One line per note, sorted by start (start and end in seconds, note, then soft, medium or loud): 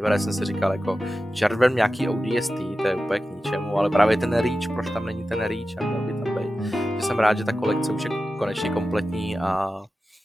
0.00 1.00 G4 medium
0.05 1.97 G2 medium
0.05 3.75 D#3 medium
0.05 0.37 B3 soft
0.38 0.83 B3 soft
0.54 1.01 A#4 soft
0.85 0.99 B3 soft
1.00 1.97 B3 soft
1.00 1.97 F4 soft
1.00 1.97 A#4 soft
1.49 1.82 A#2 soft
1.83 1.99 B2 medium
1.99 3.44 C3 medium
1.99 2.49 D#4 soft
2.31 2.79 A#4 medium
2.49 2.98 D#4 soft
2.79 3.44 G4 medium
2.97 3.91 A#3 soft
2.97 3.91 D#4 soft
3.44 3.76 D3 medium
3.44 3.92 G#4 medium
3.76 3.92 D#3 medium
3.92 5.80 F2 medium
3.92 4.69 D4 soft
3.92 4.20 D#4 soft
3.92 4.38 A4 medium
4.21 5.78 D#4 soft
4.39 4.86 A4 medium
4.70 5.78 D4 soft
4.86 5.33 C5 loud
5.33 5.80 A#4 medium
5.80 6.26 A#2 medium
5.80 6.27 D3 soft
5.80 6.73 G#3 soft
5.80 6.25 C4 soft
5.80 6.73 G#4 medium
6.26 6.57 A#2 medium
6.26 6.73 G4 medium
6.58 6.72 G#2 medium
6.72 7.19 G2 medium
6.72 7.66 G3 soft
6.72 7.65 B3 soft
6.72 7.66 D#4 soft
6.72 7.02 F4 medium
7.03 7.64 G4 medium
7.20 7.50 G#2 medium
7.51 7.65 B2 medium
7.64 8.59 C3 medium
7.64 8.61 D#3 soft
7.64 8.45 A#3 soft
7.64 7.98 D#4 soft
7.64 8.10 A#4 loud
7.99 8.60 D#4 soft
8.10 8.57 G4 medium
8.46 8.60 A#3 soft
8.58 9.56 F2 medium
8.58 9.11 A4 medium
8.62 9.56 A3 soft
8.62 9.56 D4 soft
8.62 9.56 D#4 soft
9.12 9.56 A4 soft